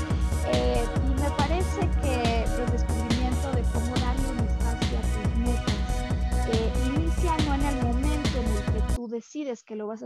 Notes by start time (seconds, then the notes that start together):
Already playing: D#4 A#4 C#5 F#5
0.10 kick, closed hi-hat
0.21 open hi-hat
0.32 D#2, open hi-hat
0.42 closed hi-hat
0.53 kick, snare, closed hi-hat
0.64 closed hi-hat
0.75 D#1, open hi-hat
0.85 closed hi-hat
0.96 kick, closed hi-hat
1.07 closed hi-hat
1.17 D#2, open hi-hat
1.28 closed hi-hat
1.39 kick, snare, closed hi-hat
1.50 closed hi-hat
1.60 D#2, open hi-hat
1.71 closed hi-hat
1.82 kick, closed hi-hat
1.93 closed hi-hat
2.03 D#2, open hi-hat
2.14 closed hi-hat
2.25 kick, snare, closed hi-hat
2.35 closed hi-hat
2.46 D#1, open hi-hat
2.57 closed hi-hat
2.67 kick, closed hi-hat
2.78 closed hi-hat
2.89 D#2, open hi-hat
3.00 closed hi-hat
3.10 kick, snare, closed hi-hat
3.21 closed hi-hat
3.32 D#2, open hi-hat
3.42 closed hi-hat
3.53 kick, closed hi-hat
3.64 open hi-hat
3.75 D#2, open hi-hat
3.85 closed hi-hat
3.96 kick, snare, closed hi-hat
4.07 closed hi-hat
4.17 D#1, open hi-hat
4.28 closed hi-hat
4.39 B3 B4 D#5, kick, closed hi-hat
4.50 closed hi-hat
4.60 B1, open hi-hat
4.71 closed hi-hat
4.82 kick, snare, closed hi-hat
4.92 closed hi-hat
5.03 B1, open hi-hat
5.14 closed hi-hat
5.25 kick, closed hi-hat
5.35 closed hi-hat
5.46 B1, open hi-hat
5.57 closed hi-hat
5.67 kick, snare, closed hi-hat
5.78 closed hi-hat
5.89 F#1, open hi-hat
6.00 closed hi-hat
6.10 kick, closed hi-hat
6.21 closed hi-hat
6.32 B1, open hi-hat
6.42 closed hi-hat
6.53 kick, snare, closed hi-hat
6.64 closed hi-hat
6.75 B1, open hi-hat
6.85 closed hi-hat
6.96 kick, closed hi-hat
7.07 open hi-hat
7.17 B1, open hi-hat
7.28 closed hi-hat
7.39 kick, snare, closed hi-hat
7.50 closed hi-hat
7.60 F#1, open hi-hat
7.71 closed hi-hat
7.82 kick, closed hi-hat
7.93 closed hi-hat
8.03 B1, open hi-hat
8.14 closed hi-hat
8.25 kick, snare, closed hi-hat
8.35 closed hi-hat
8.46 B1, open hi-hat
8.57 closed hi-hat
8.68 kick, closed hi-hat
8.78 closed hi-hat
8.89 B1, open hi-hat